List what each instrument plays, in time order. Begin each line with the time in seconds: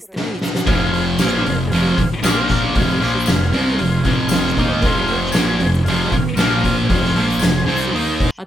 0.16 snare
0.41 snare
0.55 snare
0.66 fingered electric bass F1, distorted electric guitar F2 C3 F3, transistor combo organ G#4 C5 F5, kick, open hi-hat
0.94 open hi-hat
1.18 fingered electric bass A#1, distorted electric guitar A#2 F3 A#3, transistor combo organ G#4 C5 F5, snare, open hi-hat, tambourine
1.46 fingered electric bass F1, distorted electric guitar F2 C3, open hi-hat
1.68 fingered electric bass F1, transistor combo organ G#4 C5 F5, open hi-hat
1.72 distorted electric guitar F2 C3 F3
1.97 muted fingered electric bass stroke, muted distorted electric guitar stroke, kick, open hi-hat
2.23 fingered electric bass A#1, distorted electric guitar A#2 F3 A#3, transistor combo organ F4 A#4 F5, snare, open hi-hat, tambourine
2.50 kick, open hi-hat
2.73 fingered electric bass F1, distorted electric guitar F2 C3 F3, transistor combo organ G#4 C5 F5, kick, open hi-hat
3.00 fingered electric bass A#1, distorted electric guitar A#2 F3 A#3, open hi-hat
3.26 fingered electric bass F1, distorted electric guitar F2 C3, transistor combo organ G#4, snare, open hi-hat, tambourine
3.30 transistor combo organ C5 F5
3.53 fingered electric bass C2, distorted electric guitar C3 G3 C4, transistor combo organ A#5, open hi-hat
3.74 transistor combo organ G#4 C5 F5 C6
3.79 fingered electric bass F1, distorted electric guitar F2 C3, open hi-hat
4.04 fingered electric bass F1, distorted electric guitar F2 C3 F3, transistor combo organ G#5, kick, open hi-hat
4.26 transistor combo organ G#4 C5 D#5 F5, tambourine
4.31 snare, open hi-hat
4.55 fingered electric bass D#2, distorted electric guitar D#3 A#3 D#4, transistor combo organ F5, kick, open hi-hat
4.79 fingered electric bass F1, distorted electric guitar F2, transistor combo organ G#4 C5 F5, kick, open hi-hat
4.85 distorted electric guitar C3 F3
5.08 open hi-hat
5.31 fingered electric bass A#1, distorted electric guitar A#2, transistor combo organ G#4 C5 G#5, snare, open hi-hat, tambourine
5.36 distorted electric guitar F3 A#3
5.59 fingered electric bass F1, distorted electric guitar F2 C3, open hi-hat
5.83 fingered electric bass F1, transistor combo organ G#4 C5 F5, open hi-hat
5.88 distorted electric guitar F2 C3 F3
6.12 muted fingered electric bass stroke, muted distorted electric guitar stroke, kick, open hi-hat
6.35 fingered electric bass A#1, distorted electric guitar A#2 F3, transistor combo organ F4 A#4 F5, snare, open hi-hat, tambourine
6.40 distorted electric guitar A#3
6.64 kick, open hi-hat
6.86 fingered electric bass F1, distorted electric guitar F2 C3, transistor combo organ G#4 C5 F5, kick, open hi-hat
6.91 distorted electric guitar F3
7.12 fingered electric bass A#1, distorted electric guitar A#2
7.16 distorted electric guitar F3 A#3, open hi-hat
7.38 fingered electric bass F1, distorted electric guitar F2, transistor combo organ G#4 C5 G#5, tambourine
7.42 distorted electric guitar C3, snare, open hi-hat
7.65 fingered electric bass C2, distorted electric guitar C3 G3 C4, open hi-hat
7.92 fingered electric bass D#2, distorted electric guitar D#3 A#3 D#4, transistor combo organ D#4 A#4 D#5, open hi-hat
8.20 kick, open hi-hat